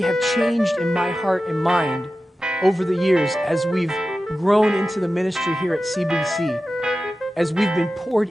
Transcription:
0.02 clarinet B4
0.22 clean electric guitar B3 E4 G#4
0.41 clarinet D5
0.59 clarinet D5
0.77 clarinet B4
0.96 clean electric guitar B3 E4 B4, clarinet G#4
1.14 clarinet A4
1.69 clean electric guitar C4 E4 A4
2.42 clean electric guitar C4 E4 B4
2.79 clarinet A4
2.97 clarinet C5
3.16 clean electric guitar C4 E4 A4
3.34 clarinet D5
3.53 clarinet C5
3.72 clarinet A4
3.89 clean electric guitar C4 E4 A4, clarinet A4
4.08 clarinet G4
4.26 clarinet A4
4.44 clarinet G4
4.62 clean electric guitar C4 E4 G#4, clarinet A4
5.35 clean electric guitar C4 E4 C5
5.70 clarinet D5
5.75 clarinet B4
5.94 clarinet D5
6.10 clean electric guitar B3 E4 G#4
6.30 clarinet E5
6.49 clarinet D5
6.61 clarinet D5
6.67 clarinet B4
6.83 clean electric guitar B3 E4 G#4, clarinet B4
7.04 clarinet G#4
7.21 clarinet C5
7.40 clarinet A4
7.57 clean electric guitar C4 E4 A4, clarinet C5

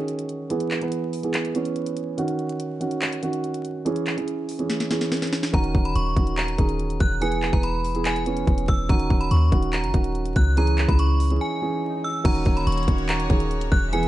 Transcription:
Already playing: grand piano D#3 C#4 F#4 G#4
0.08 closed hi-hat
0.19 closed hi-hat
0.29 closed hi-hat
0.50 grand piano E3 B3 G#4, closed hi-hat
0.60 closed hi-hat
0.71 clap, closed hi-hat
0.81 grand piano E3 B3 B4, closed hi-hat
0.92 closed hi-hat
1.13 open hi-hat
1.23 grand piano E3 B3 G#4, closed hi-hat
1.34 clap, closed hi-hat
1.45 closed hi-hat
1.54 grand piano E3 B3 C#4, closed hi-hat
1.65 closed hi-hat
1.76 closed hi-hat
1.86 closed hi-hat
1.97 closed hi-hat
2.17 grand piano D#3 C#4 F#4, closed hi-hat
2.28 closed hi-hat
2.39 closed hi-hat
2.49 closed hi-hat
2.60 closed hi-hat
2.80 grand piano D#3 C#4 F#4, closed hi-hat
2.91 closed hi-hat
3.02 clap, closed hi-hat
3.13 closed hi-hat
3.22 grand piano D#3 C#4 F#4, closed hi-hat
3.33 closed hi-hat
3.44 closed hi-hat
3.54 closed hi-hat
3.65 closed hi-hat
3.85 grand piano E3 C#4 G#4, closed hi-hat
3.96 closed hi-hat
4.06 clap, closed hi-hat
4.17 grand piano E3 C#4 G#4, closed hi-hat
4.28 closed hi-hat
4.49 open hi-hat
4.59 grand piano E3 C#4 G#4, closed hi-hat
4.70 snare, closed hi-hat
4.80 snare, closed hi-hat
4.90 grand piano E3 C#4 G#4, snare, closed hi-hat
5.01 snare, closed hi-hat
5.12 snare, closed hi-hat
5.17 closed hi-hat
5.22 snare, closed hi-hat
5.27 closed hi-hat
5.33 snare, closed hi-hat
5.43 snare, closed hi-hat
5.53 808-style bass D#1, grand piano D#3 C#4 F#4, synth bell A#5, kick, closed hi-hat
5.64 closed hi-hat
5.75 808-style bass D#1, kick, closed hi-hat
5.85 synth bell B5, closed hi-hat
5.95 808-style bass D#1, synth bell C#6, closed hi-hat
6.16 808-style bass D#1, grand piano D#3 C#4 F#4, kick, closed hi-hat
6.27 closed hi-hat
6.37 synth bell A#5, clap, closed hi-hat
6.48 closed hi-hat
6.58 808-style bass D#1, grand piano D#3 C#4 G#4, kick, closed hi-hat
6.69 closed hi-hat
6.79 closed hi-hat
6.90 closed hi-hat
7.00 808-style bass E1, synth bell F#6, kick, closed hi-hat
7.21 grand piano E3 B3 G#4, synth bell G#5, closed hi-hat
7.32 closed hi-hat
7.42 clap, closed hi-hat
7.53 808-style bass E1, grand piano E3 B3 B4, synth bell A#5, kick, closed hi-hat
7.63 synth bell B5, closed hi-hat
7.84 open hi-hat
7.95 grand piano E3 B3 G#4, closed hi-hat
8.05 synth bell G#5, clap, closed hi-hat
8.16 closed hi-hat
8.26 grand piano E3 B3 C#4, closed hi-hat
8.37 closed hi-hat
8.47 808-style bass E1, kick, closed hi-hat
8.58 closed hi-hat
8.68 808-style bass E1, synth bell E6, kick, closed hi-hat
8.89 808-style bass D#1, grand piano D#3 C#4 F#4, synth bell A#5, kick, closed hi-hat, swell
8.99 closed hi-hat
9.10 808-style bass D#1, kick, closed hi-hat
9.21 synth bell B5, closed hi-hat
9.31 808-style bass D#2, synth bell C#6, closed hi-hat
9.51 808-style bass D#1, grand piano D#3 C#4 F#4, kick, closed hi-hat
9.62 closed hi-hat
9.73 synth bell A#5, clap, closed hi-hat
9.84 808-style bass F#1, closed hi-hat
9.93 808-style bass D#1, grand piano D#3 C#4 F#4, kick, closed hi-hat
10.04 closed hi-hat
10.15 closed hi-hat
10.26 closed hi-hat
10.36 808-style bass C#2, synth bell F#6, kick, closed hi-hat
10.56 grand piano E3 C#4 G#4, synth bell A#5, closed hi-hat
10.67 closed hi-hat
10.78 clap, closed hi-hat
10.88 808-style bass C#2, grand piano E3 C#4 G#4, synth bell B5, kick, closed hi-hat
10.99 synth bell C#6, closed hi-hat
11.20 open hi-hat
11.30 grand piano E3 C#4 G#4, closed hi-hat
11.41 synth bell G#5
11.61 grand piano E3 C#4 G#4
12.04 synth bell E6
12.24 808-style bass D#1, grand piano D#3 C#4 F#4, string section D#3 A#3 F#4 C#5, synth bell A#5, kick, closed hi-hat, crash
12.35 closed hi-hat
12.45 808-style bass D#1, kick, closed hi-hat
12.57 synth bell B5, closed hi-hat
12.67 808-style bass D#1, synth bell C#6, closed hi-hat
12.72 closed hi-hat
12.77 closed hi-hat
12.83 closed hi-hat
12.87 808-style bass D#1, grand piano D#3 C#4 F#4, kick, closed hi-hat
12.98 closed hi-hat
13.09 synth bell A#5, clap, closed hi-hat
13.20 closed hi-hat
13.29 808-style bass D#1, grand piano D#3 C#4 G#4, kick, closed hi-hat
13.40 closed hi-hat
13.51 closed hi-hat
13.61 closed hi-hat
13.72 808-style bass E1, synth bell F#6, kick
13.92 grand piano E3 B3 G#4, string section E3 B3 G#4 E5, synth bell G#5, closed hi-hat
14.03 closed hi-hat

